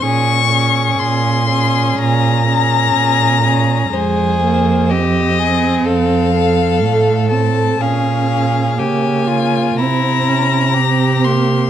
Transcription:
<<
  \new Staff \with { instrumentName = "Violin" } { \time 4/4 \key f \minor \tempo 4 = 62 des'''4 c'''4 bes''2 | c''4 ees''4 f''4. a''8 | f''4 aes''4 bes''4. c'''8 | }
  \new Staff \with { instrumentName = "Violin" } { \time 4/4 \key f \minor aes'8 aes'4 aes'4 aes'4 aes'8 | aes'4 g'8 aes'8 a'8 a'4. | aes'4 g'8 f'8 e'4 g'4 | }
  \new Staff \with { instrumentName = "Viola" } { \time 4/4 \key f \minor des'8 des'4 des'4 des'4 des'8 | aes8 bes8 c'2 a8 c'8 | des'4 bes4 c'8 des'8 c'8 bes8 | }
  \new Staff \with { instrumentName = "Cello" } { \clef bass \time 4/4 \key f \minor bes,4 bes,4 bes,4 bes,4 | f,2 f,4 a,4 | bes,4 des4 c2 | }
>>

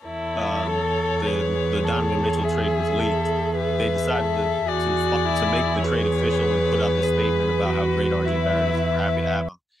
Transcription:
<<
  \new Staff \with { instrumentName = "Violin" } { \time 4/4 \key a \major \tempo 4 = 50 cis''2 e''4 e''4 | d''4 cis''4 b'4 e''4 | }
  \new Staff \with { instrumentName = "Violin" } { \time 4/4 \key a \major a'4 b'8 a'8 gis'8 a'8 b'8 a'8 | gis'4 b'2 b'4 | }
  \new Staff \with { instrumentName = "Viola" } { \time 4/4 \key a \major e'8 a'8 gis'2. | fis'8 e'8 gis'4 gis'8 fis'8 e'4 | }
  \new Staff \with { instrumentName = "Cello" } { \clef bass \time 4/4 \key a \major e,1 | e,1 | }
>>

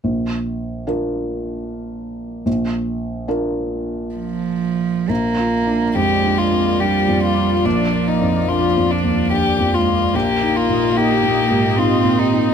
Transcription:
<<
  \new Staff \with { instrumentName = "Analog synth pad" } { \time 3/4 \key bes \mixolydian \tempo 4 = 72 r2. | r2. | <bes f' d''>2.~ | <bes f' d''>2. |
<bes g' ees''>2. | }
  \new Staff \with { instrumentName = "Violin" } { \time 3/4 \key bes \mixolydian r2. | r2. | r4 g'8 f'8 g'8 f'8 | d'8 ees'8 f'8 d'8 g'8 f'8 |
g'8 f'8 g'4 f'8 ees'8 | }
  \new Staff \with { instrumentName = "Felt piano" } { \time 3/4 \key bes \mixolydian bes,,4 <d' f' bes'>2 | bes,,4 <d' f' bes'>2 | \tuplet 3/2 { bes,,8 f'8 d'8 f,8 d'8 c'8 d'8 f,8 f'8 } | \tuplet 3/2 { bes,,8 d''8 f,8 d'8 f,8 ees,8 d'8 f,8 f'8 } |
\tuplet 3/2 { bes,,8 ees'8 bes,8 ees'8 bes,8 aes,8 ees'8 bes,8 ees'8 } | }
  \new Staff \with { instrumentName = "Cello" } { \clef bass \time 3/4 \key bes \mixolydian r2. | r2 f4 | bes4 aes4 g4 | f4 f4 r8 aes8 |
bes2 c'4 | }
>>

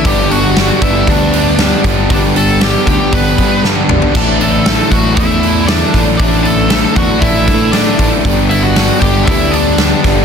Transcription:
<<
  \new Staff \with { instrumentName = "Lead electric guitar" } { \time 4/4 \key g \lydian \tempo 4 = 117 <g' g''>8 <fis' fis''>4 <e' e''>8 <d' d''>4. r8 | <d' d''>8 <a' a''>8 <g' g''>8 <g' g''>8 <b' b''>4 r4 | <d' d''>8 <a' a''>4 <fis' fis''>8 <e' e''>4 <d' d''>8. r16 | <d' d''>8 <a' a''>4 <fis' fis''>8 <e' e''>4 <d' d''>8. r16 |
r8 <e' e''>16 <fis' fis''>8. <g' g''>8 <e' e''>8 <d' d''>4 r8 | }
  \new Staff \with { instrumentName = "Clean electric guitar" } { \time 4/4 \key g \lydian <g, d g b d' g'>8 <g b d'>8 <g, d g b d' g'>8 <g b d' g'>4. <g b d' g'>8 <g b d' g'>8 | <g, d g b d' g'>8 <g b d' g'>8 <g, d g b d' g'>8 <g b d' g'>4. <g b d' g'>8 <g b d' g'>8 | <a, d a d' e'>8 <a d' e'>8 <a, d a d' e'>8 <a d' e'>4. <d a d' e'>8 <a d' e'>8 | <a, d a d' e'>8 <a d' e'>8 <a, d a d' e'>8 <a d' e'>4. <d a d' e'>8 <a d' e'>8 |
<g, d g b d' g'>8 <g b d'>8 <g, d g b d' g'>8 <g b d' g'>4. <g b d' g'>8 <g b d' g'>8 | }
  \new Staff \with { instrumentName = "Overdriven electric guitar" } { \time 4/4 \key g \lydian <g, d g b d'>8 <g b d'>8 <g, d g b d'>8 <g b d'>4. <d g b d'>8 <g b d'>8 | <g, d g b d'>8 <g b d'>8 <g, d g b d'>8 <g b d'>4. <d g b d'>8 <g b d'>8 | <a, d e a d'>8 <e a d'>8 <a, d e a d'>8 <e a d'>4. <d e a d'>8 <e a d'>8 | <a, d e a d'>8 <e a d'>8 <a, d e a d'>8 <e a d'>4. <d e a d'>8 <e a d'>8 |
<g, d g b d'>8 <g b d'>8 <g, d g b d'>8 <g b d'>4. <d g b d'>8 <g b d'>8 | }
  \new Staff \with { instrumentName = "Overdriven electric guitar" } { \clef bass \time 4/4 \key g \lydian <g, d g b d'>8 <g b d'>8 <d g b d'>8 <g, d g b d'>8 <d g b d'>8 <g, d g b d'>8 <d g b d'>8 <g b d'>8 | <g, d g b d'>8 <g b d'>8 <d g b d'>8 <g, d g b d'>8 <d g b d'>8 <g, d g b d'>8 <d g b d'>8 <g b d'>8 | <a, d e a d'>8 <e a d'>8 <d e a d'>8 <a, d e a d'>8 <d e a d'>8 <a, d e a d'>8 <d e a d'>8 <e a d'>8 | <a, d e a d'>8 <e a d'>8 <d e a d'>8 <a, d e a d'>8 <d e a d'>8 <a, d e a d'>8 <d e a d'>8 <e a d'>8 |
<g, d g b d'>8 <g b d'>8 <d g b d'>8 <g, d g b d'>8 <d g b d'>8 <g, d g b d'>8 <d g b d'>8 <g b d'>8 | }
  \new Staff \with { instrumentName = "Picked electric bass" } { \clef bass \time 4/4 \key g \lydian g,,4. g,,8 d,4. g,,8 | g,,4. d,16 r16 g,,8 g,4 gis,,16 r16 | a,,4. a,,8 e,4. a,,8 | a,,4. e,16 r16 a,,8 a,4 a,,16 r16 |
g,,4. g,,8 d,4. g,,8 | }
  \new DrumStaff \with { instrumentName = "Drums" } \drummode { \time 4/4 <hho bd>8 hho8 <hho sn>8 <hho bd>8 <hho bd>8 hho8 <hho sn>8 <hho bd>8 | <hho bd>8 hho8 <hho sn>8 <hho bd>8 <hho bd>8 <hho bd>8 sn8 toml16 tomfh16 | <cymc bd>8 hho8 <hho sn>8 <hho bd>8 <hho bd>8 hho8 <hho sn>8 <hho bd sn>8 | <hho bd>8 hho8 <hho sn>8 <hho bd>8 <hho bd>8 <hho bd>8 <hho sn>8 <hho bd>8 |
<hho bd>8 hho8 <hho sn>8 <hho bd>8 <hho bd>8 hho8 <hho sn>8 <hho bd sn>8 | }
>>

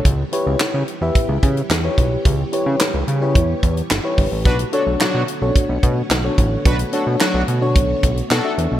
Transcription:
<<
  \new Staff \with { instrumentName = "FM electric piano" } { \time 4/4 \key b \minor \tempo 4 = 109 r8 <e' g' b' cis''>4 r16 <e' g' b' e''>4 r8 <e' g' b' cis''>8.~ | <e' g' b' cis''>16 r16 <e' g' b' cis''>4 r16 <e' g' b' cis''>4 r8 <e' g' b' cis''>8. | r8 <d' fis' a' cis''>4 r16 <cis' d' fis' a' cis''>4 r8 <d' fis' a' cis''>8.~ | <d' fis' a' cis''>16 r16 <d' fis' a' cis''>4 r16 <d' fis' a' cis''>4 r8 <d' fis' a' e''>8. | }
  \new Staff \with { instrumentName = "Analog polysynth" } { \time 4/4 \key b \minor r1 | r1 | <d' fis' b'>16 r16 <d' fis' a'>16 r16 <fis d' fis'>8 r2 r8 | <d' fis' b'>16 r16 <d' fis' a'>16 r16 <fis d' fis'>8 r4. <d' fis' a'>8 r8 | }
  \new Staff \with { instrumentName = "String machine" } { \time 4/4 \key b \minor << { <b cis''>1~ | <b cis''>1~ | <b cis''>1~ | <b cis''>1 | } \\ { <e g g'>1~ | <e g g'>1 | <d a fis'>1~ | <d a fis'>1 | } >> }
  \new Staff \with { instrumentName = "Analog synth bass" } { \clef bass \time 4/4 \key b \minor cis,8 r16 cis,16 cis16 cis16 r16 e,16 r16 cis,16 cis8 e,8 b,,8 | cis,8 r16 cis16 r16 cis,16 cis8 e,8 e,8 g,,16 r16 g,,16 a,,16 | b,,8 r16 b,,16 b,16 b,16 r16 b,,16 r16 b,,16 b,8 b,,8 a,,8 | b,,8 r16 b,16 r16 b,,16 b,8 b,,8 b,,8 b,16 r16 e,16 b,,16 | }
  \new DrumStaff \with { instrumentName = "Drums" } \drummode { \time 4/4 <hh bd>8 hh8 <hc hh sn>8 hh8 <hh bd>8 <hh bd>16 hh16 <hc hh sn>8 <hh bd>8 | <hh bd>8 hh8 <hc hh sn>8 hh8 <hh bd>8 <hh bd>16 hh16 <hc hh sn>8 <hho bd>8 | <hh bd>16 hh16 hh8 <hc hh sn>8 hh8 <hh bd>8 <hh bd>8 <hc hh sn>8 <hh bd>8 | <hh bd>16 hh16 hh8 <hc hh sn>8 hh8 <hh bd>8 <hh bd>16 hh16 <hc hh sn>8 hh8 | }
>>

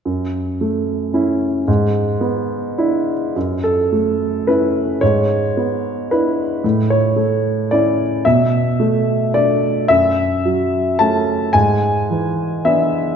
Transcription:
<<
  \new Staff \with { instrumentName = "Upright piano" } { \time 3/4 \key fis \minor \tempo 4 = 110 r2. | r2. | r8 a'4. b'4 | cis''2 b'4 |
r8 cis''4. d''4 | e''2 d''4 | e''2 a''4 | gis''2 e''4 | }
  \new Staff \with { instrumentName = "Upright piano" } { \time 3/4 \key fis \minor fis,4 a4 <cis' e'>4 | gis,4 b4 <d' e'>4 | fis,4 a4 <cis' e'>4 | gis,4 b4 <d' e'>4 |
a,4 a4 <cis' e'>4 | b,4 a4 <a d'>4 | fis,4 fis4 <a cis'>4 | gis,4 e4 <b d'>4 | }
>>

